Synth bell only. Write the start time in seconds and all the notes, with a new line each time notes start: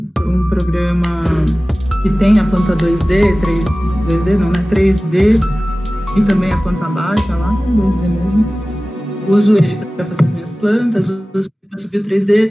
0.17 D6
1.91 E6
2.57 C#6
3.23 B5
3.44 C#6
3.67 D6
5.42 E6
6.07 C#6
6.52 B5
7.17 B5